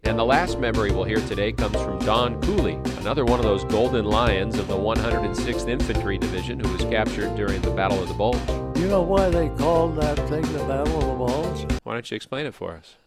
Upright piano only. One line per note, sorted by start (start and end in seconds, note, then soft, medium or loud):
0.05 0.70 A#2 medium
0.05 0.38 F4 loud
0.05 0.38 A4 loud
0.05 0.38 A#4 loud
0.05 0.38 D5 loud
0.47 0.80 F4 medium
0.47 0.80 A4 medium
0.47 0.80 A#4 medium
0.47 0.80 D5 medium
0.89 1.22 F4 medium
0.89 1.22 A4 medium
0.89 1.23 A#4 medium
0.89 1.22 D5 medium
1.31 1.57 D6 medium
1.59 1.99 A#5 medium
1.73 2.39 C3 medium
1.73 2.06 G4 loud
1.73 2.07 A#4 loud
1.73 2.07 C5 loud
1.73 2.07 D#5 loud
2.15 2.48 G4 medium
2.15 2.49 A#4 medium
2.15 2.49 C5 medium
2.15 2.49 D#5 medium
2.58 2.91 G4 medium
2.58 2.91 A#4 medium
2.58 2.91 C5 medium
2.58 2.91 D#5 medium
3.01 3.26 A#5 medium
3.28 3.67 G5 medium
3.42 4.07 C3 medium
3.42 3.75 G4 loud
3.42 3.75 A#4 loud
3.42 3.75 C5 loud
3.42 3.76 E5 loud
3.84 4.17 G4 medium
3.84 4.17 A#4 medium
3.84 4.17 C5 medium
3.84 4.17 G5 medium
4.26 4.59 G4 medium
4.26 4.59 A#4 medium
4.26 4.59 C5 medium
4.26 4.59 D5 medium
4.68 5.01 G4 medium
4.68 5.01 A#4 medium
4.68 5.02 C5 medium
4.68 5.02 D5 medium
5.10 5.43 F4 loud
5.10 5.43 A4 loud
5.10 5.44 C5 medium
5.10 5.44 F5 loud
5.52 5.85 F4 medium
5.52 5.85 A4 medium
5.52 5.86 C5 medium
5.52 5.86 D5 medium
5.94 6.27 F4 medium
5.94 6.27 A4 medium
5.94 6.28 C5 medium
5.94 6.28 G5 medium
6.36 6.62 A5 medium
6.64 7.04 C6 medium
6.79 7.44 A#2 medium
6.79 7.12 F4 medium
6.79 7.12 A4 medium
6.79 7.12 A#4 medium
6.79 7.12 D5 medium
7.21 7.54 F4 medium
7.21 7.54 A4 medium
7.21 7.54 A#4 medium
7.21 7.55 F5 medium
7.63 7.96 F4 medium
7.63 7.96 A4 medium
7.63 7.96 A#4 medium
7.63 7.96 D5 medium
8.06 8.31 A5 medium
8.32 8.73 F5 medium
8.47 9.13 C3 medium
8.47 8.81 G4 medium
8.47 8.81 A#4 medium
8.47 8.81 C5 medium
8.47 8.81 D#5 medium
8.90 9.23 G4 medium
8.90 9.23 A#4 medium
8.90 9.23 C5 medium
8.90 9.23 D5 medium
9.33 9.65 G4 medium
9.33 9.65 A#4 medium
9.33 9.66 C5 medium
9.33 9.66 F5 medium
9.74 10.07 G4 medium
9.74 10.07 A#4 medium
9.74 10.07 C5 medium
9.74 10.07 F5 medium
10.17 10.82 C3 medium
10.17 10.50 G4 medium
10.17 10.50 A#4 medium
10.17 10.50 C5 medium
10.17 10.50 E5 loud
10.59 10.92 G4 medium
10.59 10.92 A#4 medium
10.59 10.92 C5 medium
10.59 10.92 G5 medium
11.02 11.34 G4 medium
11.02 11.34 A#4 medium
11.02 11.34 C5 medium
11.02 11.34 G5 medium
11.43 11.76 G4 medium
11.43 11.76 A#4 medium
11.43 11.76 C5 medium
11.43 11.76 E5 medium